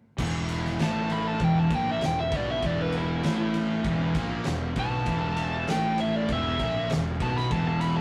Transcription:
0.17 E1 E2 E3 E4 B4 G5, kick, crash
0.49 ride
0.65 snare
0.79 A1 A2 A3 A5, snare, ride
1.10 B5, ride
1.29 A5
1.40 E1 E2 E3, kick, ride
1.44 G5
1.60 A5
1.71 A#1 A#2 A#3, kick, ride
1.75 G5
1.92 E5
2.01 E1 E2, snare, ride
2.05 G5
2.20 E5
2.32 B1 B2 B3, kick, ride
2.36 D5
2.51 E5
2.62 E1 E2 E3 D5, kick, ride
2.82 B4
2.92 ride
2.97 E4
3.23 A1 A2 A3, snare, ride
3.54 ride
3.85 E1 E2 E3, kick, ride
4.15 A#1 A#2 A#3, kick, ride
4.44 E1 E2, snare, ride
4.76 B1 B2 B3 A5, kick, ride
5.05 E1 E2 E3 A4, kick, ride
5.37 ride
5.67 A1 A2 A3 G5, snare, ride
5.98 E5, ride
6.16 D5
6.28 E1 E2 E3 E5, kick, ride
6.60 A#1 A#2 A#3, kick, ride
6.90 E1 E2, snare, ride
7.20 B1 B2 B3 A5, kick, ride
7.37 B5, snare
7.51 E1 E2 E3 A5, kick, ride
7.68 A5
7.81 B5, ride
7.97 A5

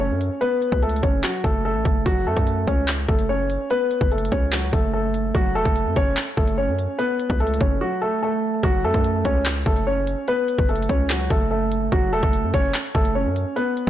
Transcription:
Already playing: F#1
0.00 C#4 C#5
0.11 F#2
0.21 closed hi-hat
0.41 B3 B4, closed hi-hat
0.62 closed hi-hat
0.72 C#2, kick
0.82 A3 A4, closed hi-hat
0.89 closed hi-hat
0.96 closed hi-hat
1.03 F#1 C#4 C#5, kick, closed hi-hat
1.24 F#3 F#4, clap, closed hi-hat
1.44 F#1 A3 A4, kick, closed hi-hat
1.65 A3 A4
1.75 A1
1.85 F#1, kick, closed hi-hat
2.06 F#1 F#3 F#4, kick, closed hi-hat
2.26 F#2 A3 A4
2.37 F#2, kick, closed hi-hat
2.47 closed hi-hat
2.67 C#2 C#4 C#5, kick, closed hi-hat
2.88 clap, closed hi-hat
3.08 F#1 A3 A4, kick
3.19 closed hi-hat
3.29 C#4 C#5
3.50 closed hi-hat
3.70 B3 B4, closed hi-hat
3.91 closed hi-hat
4.01 F#1, kick
4.11 A3 A4, closed hi-hat
4.18 closed hi-hat
4.25 closed hi-hat
4.32 C#2 C#4 C#5, kick, closed hi-hat
4.52 F#3 F#4, clap, closed hi-hat
4.73 F#1 A3 A4, kick, closed hi-hat
4.93 A3 A4
5.14 closed hi-hat
5.35 F#1 F#3 F#4, kick, closed hi-hat
5.55 E1 A3 A4
5.65 F#1, kick, closed hi-hat
5.76 closed hi-hat
5.86 F#2
5.96 F#1 C#4 C#5, kick, closed hi-hat
6.17 clap, closed hi-hat
6.37 F#1 A3 A4, kick
6.48 closed hi-hat
6.58 C#4 C#5
6.68 F#2
6.79 closed hi-hat
6.99 B3 B4, closed hi-hat
7.20 closed hi-hat
7.30 C#2, kick
7.40 A3 A4, closed hi-hat
7.47 closed hi-hat
7.54 closed hi-hat
7.61 F#1 C#4 C#5, kick, closed hi-hat
7.81 F#3 F#4
8.02 A3 A4
8.23 A3 A4
8.63 F#1 F#3 F#4, kick, closed hi-hat
8.84 F#2 A3 A4
8.94 F#2, kick, closed hi-hat
9.04 closed hi-hat
9.25 C#2 C#4 C#5, kick, closed hi-hat
9.46 clap, closed hi-hat
9.66 F#1 A3 A4, kick
9.76 closed hi-hat
9.87 C#4 C#5
10.07 closed hi-hat
10.28 B3 B4, closed hi-hat
10.48 closed hi-hat
10.58 F#1, kick
10.69 A3 A4, closed hi-hat
10.76 closed hi-hat
10.83 closed hi-hat
10.89 C#2 C#4 C#5, kick, closed hi-hat
11.10 F#3 F#4, clap, closed hi-hat
11.30 F#1 A3 A4, kick, closed hi-hat
11.51 A3 A4
11.72 closed hi-hat
11.92 F#1 F#3 F#4, kick, closed hi-hat
12.13 E1 A3 A4
12.23 F#1, kick, closed hi-hat
12.33 closed hi-hat
12.43 F#2
12.54 F#1 C#4 C#5, kick, closed hi-hat
12.74 clap, closed hi-hat
12.95 F#1 A3 A4, kick
13.05 closed hi-hat
13.15 C#4 C#5
13.26 F#2
13.36 closed hi-hat
13.56 B3 B4, closed hi-hat
13.77 closed hi-hat

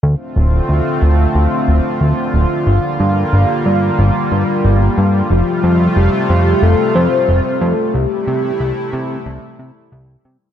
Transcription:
0.03 D2 D3 A3 C4 F4
0.36 D1
0.69 D2
1.02 D1
1.35 D2
1.68 D1
2.01 D2
2.34 D1
2.67 G1 G3 A#3
3.00 G2
3.33 G1
3.66 G2
3.99 G1
4.32 G2
4.65 G1
4.98 G2
5.30 F1 C3 A3 F4
5.64 F2
5.96 F1 G4
6.30 F2
6.62 F1 A4
6.95 F2 C5
7.29 F1
7.61 F2 A4
7.94 C2 C3 A3 E4 G4
8.27 C3
8.60 C2
8.93 C3
9.26 C2
9.59 C3
9.92 C2
10.25 C3

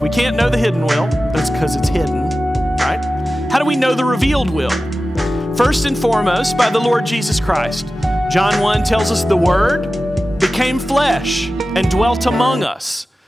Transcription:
Already playing: B1 B2 D3 A3 D4 D5
0.17 closed hi-hat
0.40 B2, kick, closed hi-hat
0.89 E5, clap, closed hi-hat
1.11 B1, kick, closed hi-hat
1.34 B2 A3 D4 F#5, clap, open hi-hat
1.39 E4
1.82 D2 D3 F#3 C#4 E4, kick, closed hi-hat
1.86 F#4
2.07 closed hi-hat
2.31 closed hi-hat
2.55 D2, kick, closed hi-hat
2.78 clap, closed hi-hat
3.03 closed hi-hat
3.26 open hi-hat
3.50 closed hi-hat
3.74 closed hi-hat
3.98 closed hi-hat
4.21 D2, kick, closed hi-hat
4.69 clap, closed hi-hat
4.92 closed hi-hat
5.15 D1 D3 E3 G#3 D4 F#4, kick, clap, open hi-hat
5.20 G#4
5.65 E1, kick, closed hi-hat
5.89 closed hi-hat
6.13 F#5, closed hi-hat
6.36 closed hi-hat
6.59 clap, closed hi-hat
6.84 closed hi-hat
7.08 open hi-hat
7.31 E1, kick, closed hi-hat
7.55 D5, closed hi-hat
7.80 closed hi-hat
8.03 E1 F#5, kick, closed hi-hat
8.51 clap, closed hi-hat
8.74 E2, kick, closed hi-hat
8.96 E3 D4 F#4 E5, clap, open hi-hat
9.01 G#4
9.44 F#1 D3 F#3 A#3 E4 A#4 D5, kick, closed hi-hat
9.49 D5
9.69 closed hi-hat
9.93 closed hi-hat
10.17 F#1, kick, closed hi-hat
10.40 clap, closed hi-hat
10.65 closed hi-hat
10.89 closed hi-hat
11.12 closed hi-hat
11.36 A#1, closed hi-hat
11.60 F#1 A#4, closed hi-hat
11.83 D2 F#4, kick, closed hi-hat
12.07 E4
12.30 D3 E3 C#4 D4 F#4
12.34 E5
12.55 C#4

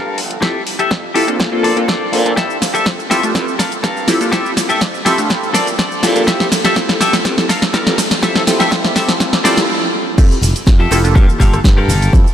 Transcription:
Already playing: G2 A4 A#4 F5
0.18 G1, open hi-hat
0.31 closed hi-hat
0.42 F2 C4 E4 F4 G4 A4 E5, kick, snare, closed hi-hat
0.67 F1, open hi-hat
0.79 G4 A4 E5, muted fingered electric bass stroke, closed hi-hat
0.91 F2, kick, snare, closed hi-hat
1.03 muted clean electric guitar stroke
1.14 F1 C4 E4 F4 G4 A4 E5, open hi-hat
1.27 A#3 C4 D4 F4 A4, closed hi-hat
1.39 A#1, muted clean electric guitar stroke, kick, snare, closed hi-hat
1.52 A#3 C4 D4 F4 A4
1.63 A#2 A4 C5 D5, open hi-hat
1.76 A#3 C4 D4 F4 A4, closed hi-hat
1.88 A4 C5 D5, kick, snare, closed hi-hat
2.12 A#2 A#3 C4 D4 F4 A4, open hi-hat
2.25 A#3 C4 D4 F4 A4, closed hi-hat
2.36 F2 C4 E4 F4 G4 A4 E5, kick, snare, closed hi-hat, shaker
2.50 shaker
2.62 F1, snare, open hi-hat, shaker
2.74 G4 A4 E5, closed hi-hat, shaker
2.86 F2, kick, snare, closed hi-hat, shaker
2.98 muted clean electric guitar stroke, shaker
3.10 F1 C4 E4 F4 G4 A4 E5, snare, open hi-hat, shaker
3.23 A3 D4 F4 G4 A4, closed hi-hat, shaker
3.34 G2 C4 E4 F4 G4 A4, muted clean electric guitar stroke, kick, snare, closed hi-hat, shaker
3.48 shaker
3.59 G1 A4 A#4 F5, kick, snare, open hi-hat, shaker
3.72 closed hi-hat, shaker
3.83 G2 A4 A#4 F5, kick, snare, closed hi-hat, shaker
3.97 shaker
4.08 G1 C4 E4 F4 G4 A4, snare, open hi-hat, shaker
4.21 A#3 D4 F4 G4 A4, closed hi-hat, shaker
4.32 F2 C4 E4 F4 G4 A4 E5, kick, snare, closed hi-hat, shaker
4.46 shaker
4.57 F1, snare, open hi-hat, shaker
4.69 G4 A4 E5, closed hi-hat, shaker
4.81 F2, kick, snare, closed hi-hat, shaker
4.94 muted clean electric guitar stroke, shaker
5.05 C4 E4 F4 G4 A4 E5, snare, open hi-hat, shaker
5.18 A3 D4 F4 G4 A4, closed hi-hat, shaker
5.29 A#1 C4 E4 F4 G4 A4, muted clean electric guitar stroke, kick, snare, closed hi-hat, shaker
5.43 shaker
5.54 A#2 A4 C5 D5, snare, open hi-hat, shaker
5.67 closed hi-hat, shaker
5.79 A#1 A4 C5 D5, kick, snare, closed hi-hat, shaker
5.92 shaker
6.03 A#2 C4 E4 F4 G4 A4, snare, open hi-hat, shaker
6.16 A#3 D4 F4 G4 A4, closed hi-hat, shaker
6.27 F2 C4 G4 A4 E5, kick, snare, closed hi-hat, shaker
6.40 snare, shaker
6.52 F1, snare, open hi-hat, shaker
6.65 G4 A4 E5, snare, closed hi-hat, shaker
6.76 F2 C4 E4 F4 G4 A4, kick, snare, closed hi-hat, shaker
6.89 muted clean electric guitar stroke, snare, shaker
7.01 G4 A4 E5, snare, open hi-hat, shaker
7.13 snare, closed hi-hat, shaker
7.24 G2 C4 E4 F4 G4 A4, muted clean electric guitar stroke, kick, snare, closed hi-hat, shaker
7.38 snare, shaker
7.49 G1 A4 A#4 F5, kick, snare, open hi-hat, shaker
7.62 snare, closed hi-hat, shaker
7.73 G2 C4 E4 F4 G4 A4 A#4 F5, kick, snare, closed hi-hat, shaker
7.87 snare, shaker
7.98 G1, snare, open hi-hat, shaker
8.11 snare, closed hi-hat, shaker
8.22 F2 C4 E4 F4 G4 A4 E5, kick, snare, closed hi-hat, shaker
8.36 snare, shaker
8.47 C4 E4 F4 G4 A4, snare, open hi-hat, shaker
8.60 G4 A4 E5, snare, closed hi-hat, shaker
8.71 F2 C4 E4 F4 G4 A4, kick, snare, closed hi-hat, shaker
8.84 muted clean electric guitar stroke, snare, shaker
8.95 C4 E4 F4 G4 A4 E5, kick, snare, open hi-hat, shaker
9.09 snare, closed hi-hat, shaker
9.20 A#1 C4 E4 F4 G4 A4, muted clean electric guitar stroke, kick, snare, closed hi-hat, shaker
9.33 snare, shaker
9.44 A#2 C4 E4 F4 G4 A4 C5 D5, snare, open hi-hat, shaker
9.57 snare, closed hi-hat, shaker
10.18 F2 C4 E4 F4 G4 A4, kick, closed hi-hat, crash, tambourine, shaker
10.31 tambourine, shaker
10.42 F1, open hi-hat, ride, tambourine, low conga, shaker
10.55 closed hi-hat, tambourine, shaker
10.66 F2, kick, snare, closed hi-hat, tambourine, shaker
10.79 F4 G4 A4 E5, tambourine
10.91 F1 C4 E4 F4 G4 A4, cross-stick, open hi-hat, ride, tambourine, shaker
11.04 A#3 D4 F4 G4 A4, closed hi-hat, tambourine, shaker
11.15 G2 G4 A4 A#4 F5, kick, closed hi-hat, tambourine, shaker
11.29 tambourine, high conga, shaker
11.40 G1 A#3 D4 F4 G4 A4 A#4 F5, kick, open hi-hat, ride, tambourine, low conga, shaker
11.53 cross-stick, closed hi-hat, tambourine, high conga, shaker
11.64 G2, kick, snare, closed hi-hat, tambourine, shaker
11.77 G4 A4 A#4 F5, cross-stick, tambourine
11.88 G1, open hi-hat, ride, tambourine, high conga, low conga, shaker
12.02 closed hi-hat, tambourine, shaker
12.13 F2 C4 E4 F4 G4 A4, kick, closed hi-hat, tambourine, shaker
12.26 tambourine, shaker

